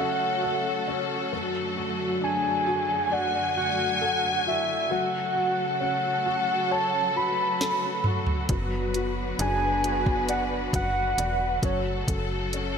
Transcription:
Already playing: string section C#3 F#3 A3 F#4 A4, grand piano F#3 A4
0.00 grand piano C#4, soft synth lead F#5
0.43 grand piano A4
0.88 grand piano C#4
1.32 string section F#2 D3 F#3, grand piano F#3
1.77 grand piano F#4
2.21 grand piano D4, soft synth lead G#5
2.67 grand piano F#4
3.12 grand piano D5, soft synth lead F#5, string section G#5
3.57 grand piano F#4, soft synth lead F#5
4.01 grand piano A4
4.46 grand piano F#4, soft synth lead E5
4.91 string section C#3 F#3 F#4 A4, grand piano F#3, soft synth lead F#5
5.35 grand piano F#4
5.80 grand piano C#4, soft synth lead F#5
6.26 grand piano F#4
6.71 grand piano C#5, soft synth lead A5
7.16 grand piano F#4, soft synth lead B5
7.61 grand piano A4, snare
8.04 grand piano F#4, mid tom
8.26 floor tom
8.49 fm bass F#1, string section D3 B3 B4, grand piano F#3, kick, closed hi-hat
8.94 grand piano F#4, closed hi-hat
9.39 fm bass F#1, grand piano D4, soft synth lead G#5, closed hi-hat
9.84 grand piano F#4, closed hi-hat
10.06 kick
10.29 grand piano D5, soft synth lead F#5, closed hi-hat
10.73 fm bass F#1, grand piano F#4, soft synth lead F#5, kick, closed hi-hat
11.18 fm bass E1, grand piano D5, closed hi-hat
11.62 fm bass F#1, string section C#3 F#3 A3 A4, grand piano F#3, soft synth lead C#5, kick, closed hi-hat
12.08 fm bass F#1, grand piano A4, kick, closed hi-hat
12.53 grand piano C#4, closed hi-hat

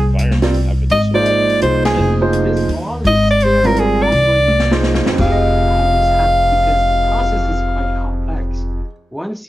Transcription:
Already playing: upright bass C2
0.19 closed hi-hat
0.31 snare
0.42 grand piano G3 C4 F4 A#4 D5, snare, open hi-hat
0.54 open hi-hat
0.90 upright bass G#1, soprano saxophone D#5, open hi-hat
1.14 grand piano F3 A#3 D#4 G#4 C5, soprano saxophone D5
1.26 closed hi-hat
1.49 open hi-hat
1.61 upright bass C2, grand piano F3 A#3 D#4 G#4 C5, soprano saxophone C5, closed hi-hat
1.85 soprano saxophone G#4, snare, ride
1.97 upright bass F1
2.21 grand piano F3 A#3 D#4 G#4 C5
2.33 closed hi-hat
2.57 open hi-hat
2.68 upright bass D#2, open hi-hat
3.04 upright bass G#1, soprano saxophone D#5, open hi-hat
3.30 soprano saxophone D5
3.40 soprano saxophone C5, closed hi-hat
3.64 grand piano G3 C4 F4 A#4 D5, soprano saxophone A#4, open hi-hat
3.76 soprano saxophone G#4, closed hi-hat
4.02 soprano saxophone D5
4.12 upright bass C2, open hi-hat
4.48 high tom
4.59 snare
4.71 grand piano F3 A#3 D#4 G#4 C5, snare
4.83 snare
4.95 snare
5.06 grand piano F2, muted upright bass stroke, snare
5.12 grand piano F3
5.18 upright bass F1, grand piano G4, soprano saxophone F5, kick, crash
5.25 grand piano G#4
5.31 grand piano D#5
5.42 cymbal swell

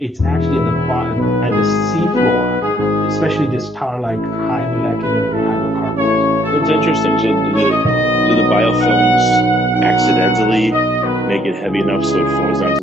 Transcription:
0.19 tuba E1, trombone section E2, timpani E2, french horn section E3, trumpet section E4
1.17 tuba B1, trombone section B2, french horn section B3, trumpet section B4
1.49 tuba G#1, trombone section G#2, french horn section G#3, trumpet section G#4
1.97 tuba G#1, trombone section G#2, french horn section G#3, trumpet section G#4
2.13 tuba B1, trombone section B2, french horn section B3, trumpet section B4
2.61 tuba G#1, trombone section G#2, french horn section G#3, trumpet section G#4
2.77 tuba G#1, trombone section G#2, french horn section G#3, trumpet section G#4
4.04 tuba A1, trombone section C#3 A3, french horn section C#4 E4, trumpet section E4
5.02 trumpet section B4
5.32 trombone section C#3 A3, french horn section C#4 E4, trumpet section A4
5.81 trumpet section A4
5.96 trombone section C#3 A3, french horn section C#4 E4, trumpet section C#5
6.44 trumpet section A4
6.59 trombone section C#3 A3, french horn section C#4 E4, trumpet section A4
7.21 trombone section A3
7.53 trumpet section C#5
7.70 trumpet section D#5
7.84 tuba B1, timpani B2, trombone section D#3 F#3, french horn section B3 D#4, trumpet section D#5
8.80 trumpet section F#5
9.74 trombone section D#3 F#3, french horn section B3 D#4, trumpet section F#5
10.71 trumpet section D#5
11.01 trombone section D#3 F#3, french horn section B3 D#4, trumpet section B4
11.65 tuba C#2, trombone section C#3 E3, french horn section G#3 E4, trumpet section G#4
12.62 trumpet section D#5

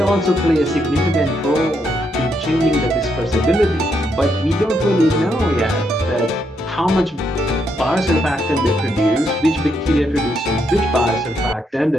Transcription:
0.06 upright bass F#2, steel-string acoustic guitar C#3 E3 A#3 C#4 F#4 A#4
0.24 steel-string acoustic guitar A#3 C#4 F#4 G#4, muted upright bass stroke
0.36 upright bass D#2, steel-string acoustic guitar C#3 E3 A#3 C#4 F#4
0.56 steel-string acoustic guitar F4
0.65 upright bass E2, steel-string acoustic guitar C#3 E3 A#3 C#4 E4 F#4
0.84 steel-string acoustic guitar G#4
0.95 upright bass F#2, steel-string acoustic guitar C#3 E3 A#3 C#4 F#4 C#5
1.14 steel-string acoustic guitar E5
1.24 upright bass B1, steel-string acoustic guitar B2 F#3 A3 D4 F#4 D5
1.43 steel-string acoustic guitar A3 D4 F#4 C5
1.54 upright bass D2, steel-string acoustic guitar B2 F#3 A3 D4 F#4 D5
1.74 steel-string acoustic guitar F5
1.84 upright bass A1, steel-string acoustic guitar B2 F#3 A3 D4 F#4 F#5
2.03 steel-string acoustic guitar G5
2.13 upright bass C2, steel-string acoustic guitar B2 F#3 A3 D4 F#4 E5
2.32 steel-string acoustic guitar D5
2.42 upright bass B1, steel-string acoustic guitar B2 F#3 A3 D#4 F#4 D#5
2.60 steel-string acoustic guitar A3 D#4 F#4 E5
2.72 upright bass A1, steel-string acoustic guitar B2 F#3 A3 D#4 F#4 F#5
2.90 steel-string acoustic guitar E5
3.02 upright bass B1, steel-string acoustic guitar B2 F#3 A3 D#4 F#4 D#5
3.21 steel-string acoustic guitar C5
3.31 upright bass D#2, steel-string acoustic guitar B2 F#3 A3 D#4 F#4 D#5
3.44 steel-string acoustic guitar E5
3.53 steel-string acoustic guitar F#5
3.61 upright bass E2, steel-string acoustic guitar E3 B3 D4 G4 G5
3.79 steel-string acoustic guitar B3 D4 G4 A5
3.91 upright bass D2, steel-string acoustic guitar E3 B3 D4 G4 G5
4.03 steel-string acoustic guitar F#5
4.12 steel-string acoustic guitar E5
4.20 upright bass F#2, steel-string acoustic guitar E3 B3 D4 G4 D5
4.50 upright bass G2, steel-string acoustic guitar E3 B3 D4 G4
4.68 steel-string acoustic guitar C5, muted upright bass stroke
4.80 upright bass B2, steel-string acoustic guitar B2 F3 A3 D4 A4 B4
4.98 steel-string acoustic guitar A3 D4 A4 A#4
5.10 upright bass A2, steel-string acoustic guitar B2 F3 A3 D4 A4
5.31 steel-string acoustic guitar G4
5.39 upright bass E2, steel-string acoustic guitar E3 B3 D4 G#4
5.59 steel-string acoustic guitar A4
5.69 upright bass G#2, steel-string acoustic guitar E3 B3 D4 G#4 B4
5.90 steel-string acoustic guitar D5
5.99 upright bass E2, steel-string acoustic guitar E3 G3 C4 E4 A4 C5
6.16 steel-string acoustic guitar C4 E4 A4, muted upright bass stroke
6.28 upright bass C2, steel-string acoustic guitar E3 G3 C4 E4 A4
6.58 upright bass A1, steel-string acoustic guitar E3 G3 C4 E4 A4
6.88 upright bass E1, steel-string acoustic guitar E3 G3 C4 E4 A4
7.06 muted upright bass stroke
7.17 upright bass G1, steel-string acoustic guitar D3 F3 A#3 D4 G4
7.35 steel-string acoustic guitar A#3 D4 G4 A4
7.47 upright bass A#1, steel-string acoustic guitar D3 F3 A#3 D4 G4 D5
7.67 steel-string acoustic guitar F5
7.77 upright bass C2, steel-string acoustic guitar C3 G3 A#3 E4 G4 E5
7.97 steel-string acoustic guitar G5
8.07 upright bass E2, steel-string acoustic guitar C3 G3 A#3 E4 G4 A5
8.26 steel-string acoustic guitar G5
8.36 upright bass F2, steel-string acoustic guitar F3 C4 E4 A4 A5
8.55 steel-string acoustic guitar C4 E4 A4 B5
8.66 upright bass G2, steel-string acoustic guitar F3 C4 E4 A4 A5
8.78 steel-string acoustic guitar G5
8.88 steel-string acoustic guitar F5
8.96 upright bass A2, steel-string acoustic guitar F3 C4 E4 A4 E5
9.14 steel-string acoustic guitar F5, muted upright bass stroke
9.25 upright bass F2, steel-string acoustic guitar F3 C4 E4 A4 G5
9.45 steel-string acoustic guitar A5
9.55 upright bass E2, steel-string acoustic guitar E3 B3 D4 G4 G5
9.73 steel-string acoustic guitar B3 D4 G4
9.85 upright bass D2, steel-string acoustic guitar E3 B3 D4 G4
10.14 upright bass A1, steel-string acoustic guitar E3 G3 C#4 E4 A4 G5
10.33 steel-string acoustic guitar A5, muted upright bass stroke
10.45 upright bass C#2, steel-string acoustic guitar E3 G3 C#4 E4 A4 G5
10.58 steel-string acoustic guitar F5
10.68 steel-string acoustic guitar G5
10.75 upright bass D2, steel-string acoustic guitar D3 F#3 A3 C#4 F#4 G#5
10.93 steel-string acoustic guitar A3 C#4 F#4 A5
11.04 upright bass B1, steel-string acoustic guitar D3 F#3 A3 C#4 F#4 G#5
11.25 steel-string acoustic guitar F5
11.35 upright bass A1, steel-string acoustic guitar D3 F#3 A3 C#4 F#4 F#5

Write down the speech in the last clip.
also play a significant role in changing the dispersibility. But we don't really know yet that how much biosurfactant they produce, which bacteria produces which biosurfactant,